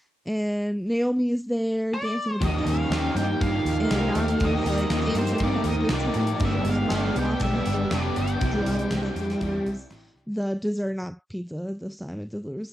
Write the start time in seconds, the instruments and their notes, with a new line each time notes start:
1.94 lead electric guitar D5
2.39 picked electric bass D#2, overdriven electric guitar D#3 G3 A#3, twelve-string acoustic guitar F3, string machine A#4 F5 G5 A#5, kick, closed hi-hat
2.43 clean electric guitar F3, overdriven electric guitar D#4 G4, lead electric guitar D#5
2.66 picked electric bass D#2, overdriven electric guitar A#3 D#4 G4, lead electric guitar F5, closed hi-hat
2.90 picked electric bass D#2, twelve-string acoustic guitar F3, clean electric guitar F3, overdriven electric guitar G3 A#3, snare, closed hi-hat
2.94 overdriven electric guitar D#4 G4
3.15 picked electric bass G2, twelve-string acoustic guitar A#3, overdriven electric guitar D#4 G4, lead electric guitar G5, closed hi-hat
3.21 overdriven electric guitar A#3
3.41 picked electric bass G2, overdriven electric guitar D#3 G3, clean electric guitar F3, twelve-string acoustic guitar F4, lead electric guitar F5, kick, closed hi-hat
3.45 overdriven electric guitar A#3 D#4 G4
3.65 picked electric bass D#2, twelve-string acoustic guitar F3, overdriven electric guitar D#4 G4, closed hi-hat
3.70 overdriven electric guitar A#3
3.91 picked electric bass C2, clean electric guitar F3, overdriven electric guitar G3 A#3 D#4 G4, lead electric guitar F5, snare, closed hi-hat
4.15 picked electric bass D#2, overdriven electric guitar D#4 G4, closed hi-hat
4.20 overdriven electric guitar A#3
4.28 closed hi-hat
4.40 picked electric bass D#2, overdriven electric guitar D#3 G3 A#3, twelve-string acoustic guitar F3, clean electric guitar F3, kick, closed hi-hat
4.45 overdriven electric guitar D#4 G4, lead electric guitar D#5
4.66 picked electric bass D#2, overdriven electric guitar A#3 D#4 G4, closed hi-hat
4.78 closed hi-hat
4.90 picked electric bass D#2, clean electric guitar F3, twelve-string acoustic guitar F3, overdriven electric guitar G3 A#3 D#4, snare, closed hi-hat
4.94 overdriven electric guitar G4
5.14 picked electric bass G2, twelve-string acoustic guitar A#3, overdriven electric guitar G4, lead electric guitar C5, closed hi-hat
5.19 overdriven electric guitar A#3 D#4
5.27 snare, closed hi-hat
5.38 picked electric bass G2, overdriven electric guitar D#3 G3, clean electric guitar F3, twelve-string acoustic guitar F4, kick, closed hi-hat
5.43 overdriven electric guitar A#3 D#4 G4, lead electric guitar D5
5.64 picked electric bass D#2, twelve-string acoustic guitar F3, overdriven electric guitar G4, lead electric guitar D#5, closed hi-hat
5.68 overdriven electric guitar A#3 D#4
5.89 picked electric bass C2, clean electric guitar F3, overdriven electric guitar G3 A#3 D#4, snare, closed hi-hat
5.94 overdriven electric guitar G4, lead electric guitar D5
6.14 picked electric bass A2, overdriven electric guitar G4, closed hi-hat
6.19 overdriven electric guitar A#3 D#4
6.27 closed hi-hat
6.40 picked electric bass G1, overdriven electric guitar G2 D3 G3, kick, closed hi-hat
6.44 overdriven electric guitar B3 D4 G4, string machine B4 D5 G5 D6, lead electric guitar E5
6.65 picked electric bass G1, overdriven electric guitar B3 D4 G4, closed hi-hat
6.69 overdriven electric guitar G3, lead electric guitar F5
6.90 picked electric bass G1, overdriven electric guitar G3 B3 D4 G4, snare, closed hi-hat
7.15 picked electric bass C2, overdriven electric guitar G3 B3 D4 G4, closed hi-hat
7.19 lead electric guitar G5
7.39 picked electric bass B1, overdriven electric guitar G2 D3 G3 B3 D4 G4, lead electric guitar E5, kick, closed hi-hat
7.66 picked electric bass G1, overdriven electric guitar G3 B3 D4 G4, closed hi-hat
7.90 picked electric bass F1, overdriven electric guitar G3 B3 D4 G4, lead electric guitar D5, snare, closed hi-hat
8.16 picked electric bass G1, overdriven electric guitar G3 B3 D4 G4, lead electric guitar G5, closed hi-hat
8.27 closed hi-hat
8.40 picked electric bass C2, overdriven electric guitar C3 E3 G3 E4, clean electric guitar D4, string machine C5 E5, kick, closed hi-hat
8.45 overdriven electric guitar G4
8.65 picked electric bass C2, twelve-string acoustic guitar C4, overdriven electric guitar E4 G4, closed hi-hat
8.70 overdriven electric guitar G3
8.79 closed hi-hat
8.91 picked electric bass C2, overdriven electric guitar E3 G3 E4, clean electric guitar D4, snare, closed hi-hat
8.96 overdriven electric guitar G4
9.16 picked electric bass F2, twelve-string acoustic guitar C4, overdriven electric guitar E4 G4, closed hi-hat
9.20 overdriven electric guitar G3
9.30 snare, closed hi-hat
9.41 picked electric bass E2, overdriven electric guitar C3 E3 G3 E4 G4, twelve-string acoustic guitar D4, clean electric guitar D4, kick, closed hi-hat
9.64 picked electric bass C2, twelve-string acoustic guitar E3, overdriven electric guitar G3 E4 G4, closed hi-hat
9.89 picked electric bass A1, overdriven electric guitar E3 G3 E4 G4, twelve-string acoustic guitar C4, clean electric guitar D4, snare, closed hi-hat
10.15 picked electric bass C2, overdriven electric guitar E4 G4, snare
10.19 overdriven electric guitar G3
10.28 floor tom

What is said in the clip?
and Naomi is there dancing with the dad, and Nani is like dancing and having a good time, and then Molly and Watson have their drone that delivers the dessert, not pizza this time. It delivers